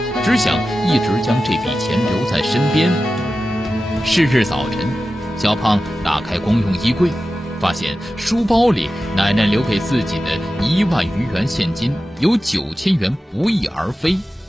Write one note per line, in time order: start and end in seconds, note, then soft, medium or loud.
0.00 0.13 G#4 loud
0.14 0.81 A2 medium
0.14 0.22 B3 medium
0.14 0.68 F#4 medium
0.14 0.24 D#5 medium
0.51 0.59 B3 medium
0.51 0.61 D#5 medium
0.68 1.25 G#4 medium
0.89 1.56 A2 medium
0.89 0.97 B3 medium
0.89 0.99 D#5 soft
1.26 1.35 B3 soft
1.26 1.66 A4 medium
1.26 1.37 D#5 medium
1.65 2.35 A2 medium
1.65 1.74 B3 medium
1.65 2.43 B4 medium
1.65 1.75 D#5 medium
2.04 2.12 B3 medium
2.04 2.13 D#5 medium
2.41 3.29 G#2 medium
2.41 3.29 B3 medium
2.41 3.06 G#4 medium
2.41 3.24 E5 medium
3.05 3.71 F#4 medium
3.27 4.19 A2 medium
3.27 4.17 A3 soft
3.27 4.19 E5 soft
3.72 4.18 E4 medium
4.17 5.19 B2 soft
4.17 5.20 A3 soft
4.17 5.17 D#4 medium
4.17 5.16 B4 soft
5.17 8.38 E2 soft
5.17 6.29 G#3 soft
5.17 6.30 D#4 medium
5.17 6.26 B4 soft
6.28 8.35 G#3 soft
6.28 7.46 E4 soft
6.28 8.35 B4 soft
8.66 11.93 E2 soft
8.66 11.95 G#3 soft
8.66 11.94 E4 medium
8.66 11.92 B4 soft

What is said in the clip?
只想一直将这笔钱留在身边。”是日早晨，小胖打开公用衣柜，发现书包里奶奶留给自己的一万余元现金有九千元不翼而飞，